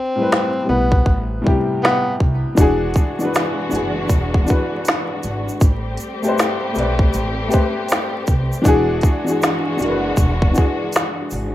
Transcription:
Already playing: C4
0.16 A2 G3
0.20 C4 B4
0.32 finger snap, snare
0.63 A2 G3
0.67 B1 B3 B4
0.92 kick
1.06 A1, kick
1.42 A2 G3
1.46 C3 G4, kick
1.83 B3, finger snap, snare
2.20 C2, kick
2.55 E1 E3 G#3 D4 F#4, kick, closed hi-hat, shaker
2.59 F#4 G#4
2.94 kick, closed hi-hat, shaker
3.19 E3 D4, shaker
3.23 F#4 B4
3.34 finger snap, snare, closed hi-hat, shaker
3.69 F#1 E3 D4, shaker
3.73 F#4 G#4, closed hi-hat
4.09 E1, kick, closed hi-hat, shaker
4.34 kick
4.44 E3 D4 F#4, closed hi-hat, shaker
4.50 B4, kick
4.85 finger snap, snare, closed hi-hat, shaker
5.23 G#1, closed hi-hat, shaker
5.49 shaker
5.61 A1 G3 A3 C4 G4, kick, closed hi-hat, shaker
5.97 closed hi-hat, shaker
6.22 A3 G4, shaker
6.26 B4 C5
6.38 finger snap, snare, closed hi-hat, shaker
6.73 B1 A3 G4, shaker
6.77 B4 D5, closed hi-hat
6.99 kick
7.13 A1, closed hi-hat, shaker
7.48 A3 G4 B4, shaker
7.52 C5, kick, closed hi-hat
7.89 finger snap, snare, closed hi-hat, shaker
8.27 C2, kick, closed hi-hat, shaker
8.53 shaker
8.62 E3 D4, kick, shaker
8.66 E1 E3 G#3 D4 F#4 G#4, closed hi-hat
9.01 kick, closed hi-hat, shaker
9.24 E3 D4, shaker
9.28 F#4 G#4
9.42 finger snap, snare, closed hi-hat, shaker
9.77 F#1 E3 D4, shaker
9.81 F#4 A#4, closed hi-hat
9.90 B4
10.17 E1, kick, closed hi-hat, shaker
10.42 kick
10.51 E3 D4, shaker
10.56 F#4 G#4, kick, closed hi-hat
10.92 finger snap, snare, closed hi-hat, shaker
11.31 G#1, open hi-hat, shaker

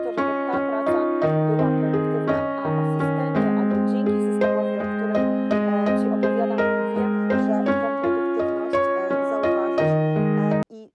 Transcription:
Already playing: F4 D#5
0.17 C#4 C#6
0.54 C#4
0.86 D#4 F4
1.22 D#3 D#4
1.59 C4
1.93 G#4
2.27 C#4 D#5
2.65 D#3
3.00 C#4
3.35 G#3 C4
3.71 C4
4.06 G#4
4.41 C5 D#5
4.80 G#3
5.15 C4 D#5
5.51 G#3 D#5
5.86 C4 D#5
6.23 G#4 C5
6.58 A#4 D#5
6.96 G#3
7.30 C4 C5
7.66 C#4 C#5
8.03 F4
8.39 D#5
8.73 C#5 C#6
9.11 C#4
9.43 F4 D#5
9.78 D#3 D#5
10.16 G#3
10.51 D#4

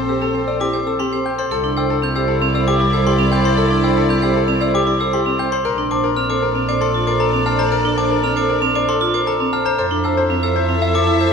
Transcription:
Already playing: A#1 A4 C5
0.05 C4 G4 E6
0.22 C4 A4
0.32 C4 C5
0.47 D5 E6
0.58 C4 E4 G4 D6
0.73 C5
0.85 C4 A4 E6
0.99 C4 G4 C6
1.12 C4 C5
1.25 G5 G6
1.38 A4 C5 C6
1.51 C2 E4 A4 D5
1.64 D4
1.77 C5 G5 E6
1.90 A4
2.02 C4 G6
2.15 G4 C5 E6
2.28 A4
2.42 C4
2.54 C5 D5 E6
2.68 G4 D6
2.80 E4
2.93 A4 C5 E6
3.06 G4 C6
3.18 C4
3.32 C5 G5 G6
3.44 C5 C6
3.57 A4
3.70 D4
3.83 C5 G5 E6
3.97 A4
4.09 C4 G6
4.22 G4 C5 E6
4.36 A4
4.48 C4
4.61 C5 D5 E6
4.74 G4 D6
4.87 E4
5.00 A4 C5 E6
5.13 G4 C6
5.26 C4
5.39 C5 G5 G6
5.52 C5 C6
5.65 A#1 D4 A4 A#4 D5
5.78 D4
5.91 C5 A5 D6
6.04 A#4
6.17 C4 F6
6.29 A4 C5 D6
6.42 A#4
6.55 C4
6.68 C5 D5 D6
6.81 A4 C6
6.94 F4
7.07 A#4 C5 D6
7.20 A4 A#5
7.33 C4
7.46 C5 A5 F6
7.59 C5 A#5
7.72 A#4
7.85 D4
7.98 C5 A5 D6
8.11 A#4
8.23 C4 F6
8.36 A4 C5 D6
8.49 A#4
8.62 C4
8.75 C5 D5 D6
8.88 A4 C6
9.01 F4
9.14 A#4 C5 D6
9.27 A4 A#5
9.40 C4
9.53 C5 A5 F6
9.65 C5 A#5
9.78 F2 E4 A4 C5 E5
9.91 D4
10.04 C5 A5 E6
10.17 C5
10.30 C4
10.43 A4 C5 E6
10.56 C5
10.69 C4
10.82 C5 E5 E6
10.94 A4 D6
11.07 E4
11.20 C5 E6

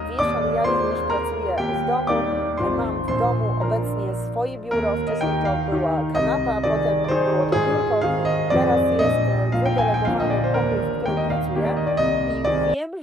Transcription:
Already playing: G3 A#3 D#4 D#5 D#6
0.19 D#2 D5 D6
0.64 G#3 A#3 F4 C5 C6
1.10 A#4 A#5
1.58 D#2 G4 G5
2.07 G3 A#3 D#4 D5 D6
2.57 G#1 F3 C4 F4 C5 C6
3.08 A#1 C5 C6
3.61 F3 D4 F4 A#4 A#5
4.71 D#2 A#4
5.07 D#5
5.21 D#3 D#4 G4 G5
5.45 F5
5.72 D#3 D#4 G4
6.15 C2 D#5
6.63 D#3 D#4 G#4 D5
7.04 D5
7.08 D#3 D#4 G#4 C5
7.52 G#2 G#4
8.01 D#3 C4 G#4 F5
8.25 D#5
8.50 F2 F3 C4 G#4 D5
8.99 A#1 D#5
9.52 F3 A#3 F4 F5
9.66 G5
9.78 G#5
9.94 G5
10.05 A#1 D3 A#3 F4 F5
10.20 D#5
10.30 D5
10.44 C5
10.54 D#2 A#4
11.06 D#3 A#3 G4 G5
11.17 D#5
11.30 F5
11.55 D#3 A#3 G4
11.65 D5
11.77 D#5
11.87 D5
11.97 C2 D#5
12.45 D#3 C4 G#4 D5

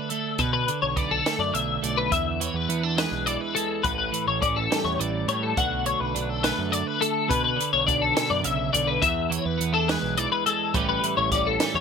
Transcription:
Already playing: D3 D4
0.09 A3 A4, closed hi-hat
0.38 B2 B4, kick, closed hi-hat
0.53 B4
0.68 D3, closed hi-hat
0.82 B1 C#5
0.96 B1 B3 D5, kick, closed hi-hat
1.11 D4 A4
1.26 A3, snare, closed hi-hat
1.39 F#2 D5
1.53 B1 D3 E5, closed hi-hat
1.82 B1 A3 D5, closed hi-hat
1.98 B4
2.10 E2 E5, kick, closed hi-hat
2.40 E3 C#5, closed hi-hat
2.54 E2 B4
2.69 E2 B3, closed hi-hat
2.83 D4 A4
2.97 G#3 B4, snare, closed hi-hat
3.12 B1
3.26 E3 D5, closed hi-hat
3.41 B4
3.55 G#3 A4, closed hi-hat
3.84 A1 A2 B4, kick, closed hi-hat
3.98 B4
4.12 E3, closed hi-hat
4.27 A1 C#5
4.42 A1 C#4 D5, kick, closed hi-hat
4.56 A4
4.70 G3, snare, closed hi-hat
4.84 E2 C#5
4.99 A1 E3 D5, closed hi-hat
5.28 A2 G3 C#5, closed hi-hat
5.43 A4
5.57 B1 B2 D3 A3 D4 F#4 F#5, kick, closed hi-hat
5.85 D3 C#5, closed hi-hat
6.00 B1 B4
6.15 B1 D4, closed hi-hat
6.29 A4
6.43 A3 B4, snare, closed hi-hat
6.59 F#2
6.70 D3 D5, closed hi-hat
6.87 B4
7.01 A3 A4, closed hi-hat
7.28 B2 B4, kick, closed hi-hat
7.44 B4
7.56 D3
7.61 closed hi-hat
7.73 B1 C#5
7.87 B1 D4 D5, kick, closed hi-hat
8.02 A4
8.15 B2, snare, closed hi-hat
8.30 F#2 D5
8.43 B1 C#3 E5, closed hi-hat
8.73 B1 D3 D5, closed hi-hat
8.87 B4
9.02 E2 E5, kick, closed hi-hat
9.30 E3 C#5, closed hi-hat
9.45 E2 B4
9.58 E2 B3, closed hi-hat
9.74 D4 A4
9.88 G#3 B4, snare, closed hi-hat
10.03 B1
10.17 E3 D5, closed hi-hat
10.32 B4
10.46 G#3 A4, closed hi-hat
10.74 A1 A2 E3 G3 C#4 G4 B4, kick, closed hi-hat
10.89 B4
11.04 E3, closed hi-hat
11.17 A1 C#5
11.32 A1 C#4 D5, kick, closed hi-hat
11.47 A4
11.60 G3, snare, closed hi-hat
11.74 E2 C#5

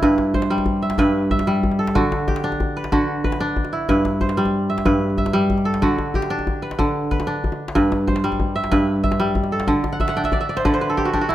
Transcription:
Already playing: D4 E4
0.02 G2 B4, djembe bass
0.18 djembe slap, djembe tone
0.34 C5, djembe bass
0.42 djembe slap
0.50 G3
0.58 djembe tone
0.66 djembe bass
0.82 E5
0.90 djembe slap
0.98 G2 B4, djembe tone, djembe bass
1.23 djembe slap
1.31 E5, djembe slap, djembe bass
1.39 djembe slap, djembe tone
1.47 G3
1.55 djembe slap
1.63 djembe bass
1.71 djembe tone
1.79 A4
1.87 djembe slap
1.95 D3 F#4, djembe bass
2.12 djembe slap, djembe tone
2.20 djembe slap
2.28 G4, djembe slap, djembe bass
2.36 djembe slap
2.44 D4, djembe slap
2.52 djembe slap, djembe tone
2.60 djembe bass
2.77 B4
2.84 djembe slap
2.92 D3 F#4, djembe slap, djembe tone, djembe bass
3.24 B4, djembe bass
3.32 djembe slap, djembe tone
3.40 D4, djembe slap
3.56 djembe slap, djembe bass
3.65 djembe tone
3.73 E4
3.89 G2 B4, djembe bass
4.05 djembe slap, djembe tone
4.21 C5, djembe bass
4.29 djembe slap
4.37 G3
4.45 djembe tone
4.70 E5
4.78 djembe slap
4.85 G2 B4, djembe tone, djembe bass
5.10 djembe slap
5.18 E5, djembe slap, djembe bass
5.26 djembe slap, djembe tone
5.33 G3
5.42 djembe slap
5.50 djembe bass
5.58 djembe tone
5.65 A4
5.74 djembe slap
5.82 D3 F#4, djembe bass
5.98 djembe slap, djembe tone
6.14 G4, djembe bass
6.22 djembe slap
6.30 D4
6.39 djembe tone
6.47 djembe bass
6.62 B4
6.71 djembe slap
6.79 D3, djembe tone, djembe bass
7.04 djembe slap
7.11 B4, djembe slap, djembe bass
7.20 djembe slap, djembe tone
7.27 D4
7.36 djembe slap
7.44 djembe bass
7.52 djembe tone
7.68 djembe slap
7.75 G2 B4, djembe bass
7.92 djembe slap, djembe tone
8.07 C5, djembe bass
8.16 djembe slap
8.24 G3
8.32 djembe tone
8.40 djembe bass
8.56 E5
8.64 djembe slap
8.71 G2 B4, djembe tone, djembe bass
8.96 djembe slap
9.04 E5, djembe slap, djembe bass
9.11 djembe slap, djembe tone
9.20 G3
9.28 djembe slap
9.35 djembe bass
9.44 djembe tone
9.52 A4
9.60 djembe slap
9.67 D3, djembe bass
9.84 djembe slap, djembe tone
9.92 F#5, djembe slap
10.00 E5, djembe slap, djembe bass
10.08 F#5, djembe slap
10.16 D4 G5, djembe slap
10.24 E5, djembe slap, djembe tone
10.32 D5, djembe bass
10.41 E5, djembe slap
10.49 D5, djembe slap
10.57 C5, djembe slap
10.65 D3 B4, djembe tone, djembe bass
10.73 C5, djembe slap
10.81 B4
10.90 A4
10.97 G4, djembe bass
11.05 F#4
11.13 D4 G4, djembe bass
11.21 F#4
11.29 E4, djembe slap

